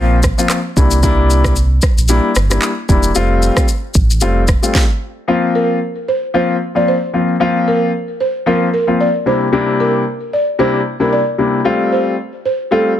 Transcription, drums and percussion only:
0.23 kick, cross-stick, shaker
0.39 shaker
0.50 cross-stick, clap, shaker
0.77 kick, shaker
0.91 shaker
1.03 kick, shaker
1.30 shaker
1.44 kick, cross-stick, shaker
1.56 shaker
1.82 kick, cross-stick, shaker
1.98 shaker
2.08 shaker
2.35 cross-stick, shaker
2.51 cross-stick, shaker
2.62 clap, shaker
2.89 kick, shaker
3.03 shaker
3.15 shaker
3.42 shaker
3.57 kick, cross-stick, shaker
3.68 shaker
3.94 kick, shaker
4.10 shaker
4.21 shaker
4.48 kick, cross-stick, shaker
4.64 shaker
4.75 kick, snare

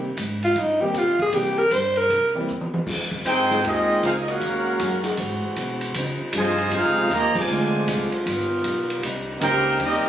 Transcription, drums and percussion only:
0.17 kick, hi-hat pedal, ride
0.43 ride
0.56 kick, ride
0.94 kick, hi-hat pedal, ride
1.19 kick, ride
1.32 kick, ride
1.71 kick, hi-hat pedal, ride
1.96 ride
2.10 kick, ride
2.48 hi-hat pedal
2.61 mid tom
2.74 mid tom
2.87 kick, snare, crash
3.12 kick
3.25 kick, hi-hat pedal, ride
3.51 snare
3.64 kick, ride
4.03 kick, hi-hat pedal, ride
4.28 ride
4.41 kick, ride
4.79 kick, hi-hat pedal, ride
5.04 snare, ride
5.17 kick, ride
5.56 kick, hi-hat pedal, ride
5.81 ride
5.94 kick, ride
6.33 kick, hi-hat pedal, ride
6.58 ride
6.71 kick, ride
7.10 kick, hi-hat pedal, ride
7.35 kick, crash
7.88 kick, hi-hat pedal, ride
8.12 ride
8.26 kick, ride
8.64 kick, hi-hat pedal, ride
8.90 ride
9.03 kick, ride
9.41 kick, hi-hat pedal, ride
9.80 kick, ride

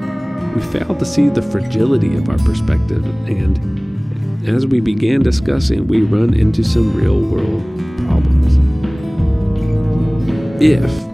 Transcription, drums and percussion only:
2.32 kick, closed hi-hat
2.69 kick, closed hi-hat
3.06 closed hi-hat
3.40 kick, closed hi-hat
3.77 closed hi-hat
4.49 closed hi-hat
5.21 kick, closed hi-hat
5.57 kick, closed hi-hat
5.94 snare, closed hi-hat
6.29 kick, closed hi-hat
6.65 kick, closed hi-hat
6.89 snare
7.02 kick
7.38 snare, closed hi-hat
8.10 kick, closed hi-hat
8.47 kick, closed hi-hat, shaker
8.83 snare, closed hi-hat
9.18 kick, closed hi-hat, shaker
9.56 closed hi-hat
9.92 shaker
10.28 snare, closed hi-hat
10.64 shaker

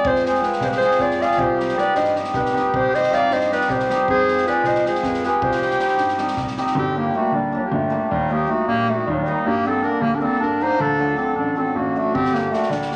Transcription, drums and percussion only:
0.05 kick
0.15 snare
0.25 snare
0.35 snare
0.43 snare
0.52 snare
0.61 snare
0.71 snare
0.81 snare
0.91 snare
0.99 kick, snare
1.10 snare
1.21 snare
1.31 snare
1.39 kick
1.60 snare
1.68 snare
1.78 snare
1.95 snare
2.04 snare
2.15 snare
2.24 snare
2.33 kick, snare
2.45 snare
2.56 snare
2.74 kick
2.94 snare
3.03 snare
3.12 snare
3.30 snare
3.40 snare
3.52 snare
3.61 snare
3.69 kick, snare
3.79 snare
3.90 snare
4.08 kick
4.28 snare
4.37 snare
4.46 snare
4.64 snare
4.75 snare
4.86 snare
4.95 snare
5.03 kick, snare
5.14 snare
5.23 snare
5.42 kick
5.51 snare
5.62 snare
5.70 snare
5.79 snare
5.88 snare
5.97 snare
6.08 snare
6.18 snare
6.27 snare
6.37 kick, snare
6.47 snare
6.57 snare
6.66 snare
12.15 kick
12.25 snare
12.35 snare
12.53 snare
12.63 snare
12.71 snare
12.82 snare
12.91 snare

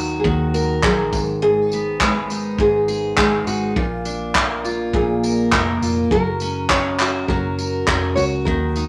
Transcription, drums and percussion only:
0.24 kick
0.54 tambourine
0.83 kick, clap
1.13 kick, tambourine
1.72 tambourine
2.00 kick, clap
2.30 tambourine
2.59 kick
2.88 tambourine
3.18 kick, clap
3.47 tambourine
3.76 kick
4.05 tambourine
4.35 kick, clap
4.65 tambourine
4.93 kick
5.24 tambourine
5.52 kick, clap
5.82 tambourine
6.11 kick
6.40 tambourine
6.70 kick, clap
7.00 clap, tambourine
7.28 kick
7.59 tambourine
7.88 kick, clap
8.17 tambourine
8.47 kick
8.76 tambourine

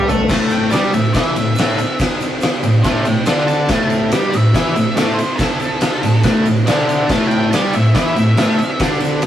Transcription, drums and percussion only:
0.09 floor tom, shaker
0.20 floor tom
0.29 kick, snare, crash, shaker
0.50 ride, shaker
0.70 snare, ride, shaker
0.93 ride, shaker
1.05 shaker
1.14 kick, snare, ride, shaker
1.35 ride, shaker
1.55 ride, shaker
1.60 snare
1.78 ride, shaker
1.99 kick, snare, ride, shaker
2.20 ride, shaker
2.41 snare, ride, shaker
2.52 shaker
2.63 ride, shaker
2.84 kick, snare, ride, shaker
3.05 ride, shaker
3.26 snare, ride, shaker
3.38 shaker
3.48 ride, shaker
3.69 kick, snare, ride, shaker
3.90 ride, shaker
4.12 snare, ride, shaker
4.33 ride, shaker
4.44 shaker
4.54 kick, snare, ride, shaker
4.76 ride, shaker
4.97 snare, ride, shaker
5.19 ride, shaker
5.38 kick, snare, ride, shaker
5.51 shaker
5.60 ride, shaker
5.81 snare, ride, shaker
6.03 ride, shaker
6.23 kick, snare, ride, shaker
6.46 ride, shaker
6.67 snare, ride, shaker
6.79 shaker
6.89 ride, shaker
7.09 kick, snare, crash, shaker
7.31 ride
7.53 snare, ride, shaker
7.73 ride, shaker
7.95 kick, snare, ride, shaker
8.16 ride, shaker
8.37 snare, ride, shaker
8.59 ride, shaker
8.80 kick, snare, ride, shaker
8.95 shaker
9.00 ride, shaker
9.22 snare, ride, shaker

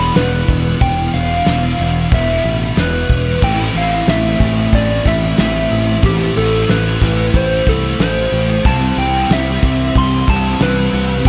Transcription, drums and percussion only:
0.16 snare, open hi-hat
0.48 kick
0.81 kick, open hi-hat
1.46 snare, open hi-hat
2.12 kick, open hi-hat
2.77 snare, open hi-hat
3.10 kick
3.42 kick, crash
3.75 open hi-hat
4.08 snare, open hi-hat
4.40 kick, open hi-hat
4.73 kick, open hi-hat
5.05 kick, open hi-hat
5.38 snare, open hi-hat
5.70 open hi-hat
6.03 kick, open hi-hat
6.36 open hi-hat
6.69 snare, open hi-hat
7.02 kick, open hi-hat
7.34 kick, open hi-hat
7.67 kick, open hi-hat
8.00 snare, open hi-hat
8.33 open hi-hat
8.65 kick, open hi-hat
8.98 open hi-hat
9.30 snare, open hi-hat
9.63 kick, open hi-hat
9.96 kick, open hi-hat
10.28 kick, open hi-hat
10.60 snare, open hi-hat
10.93 open hi-hat
11.25 open hi-hat

